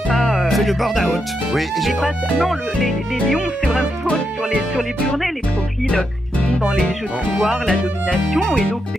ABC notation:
X:1
M:4/4
L:1/8
Q:"Swing" 1/4=134
K:Dm
V:1 name="Violin"
e3 e f ^f g a | ^g ^f e _e ^c B (3c d c | d F A d2 z3 | [K:Gm] z4 z d e ^f |
g e d f g b z2 |]
V:2 name="Steel-string acoustic guitar"
[C,G,B,EG] z [C,G,B,EG] z [D,F,CDA] z [D,F,CDA] z | [E,=B,D^G] z [E,B,DG] z [E,=G,^CEA] z [E,G,CEA] z | [D,F,CDA] z [D,F,CDA] z [D,F,CDA] z [D,F,CDA] z | [K:Gm] [D,F,B,DG] z [D,F,B,DG] z [D,F,B,DG] z [D,F,B,DG] [B,DG] |
[E,G,B,EG] z [E,G,B,EG] z [E,G,B,EG] z [E,G,B,EG] [B,EG] |]
V:3 name="Steel-string acoustic guitar"
[C,G,B,EG] z [C,G,B,EG] z [D,F,CDA] z [D,F,CDA] z | [E,=B,D^G=B] z [E,B,DGB] z [E,=G,^CEA] z [E,G,CEA] z | [D,F,CDA] z [D,F,CDA] z [D,F,CDA] z [D,F,CDA] z | [K:Gm] [D,F,B,DG] z [D,F,B,DG] z [D,F,B,DG] z [D,F,B,DG] z |
[E,G,B,EG] z [E,G,B,EG] z [E,G,B,EG] z [E,G,B,EG] z |]
V:4 name="Upright bass" clef=bass
C,,4 D,,4 | E,,4 A,,,4 | D,,4 A,,,4 | [K:Gm] G,,,2 B,,,2 C,,2 D,, z |
E,,2 F,,2 E,,2 G,,2 |]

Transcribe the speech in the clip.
pas. euh, c'est le burn-out. oui, et pas, non, le- les, les lions, c'est vraiment sur les sur les burnets, les profils sont dans les jeux de Oh. pouvoir, la domination, et donc c'est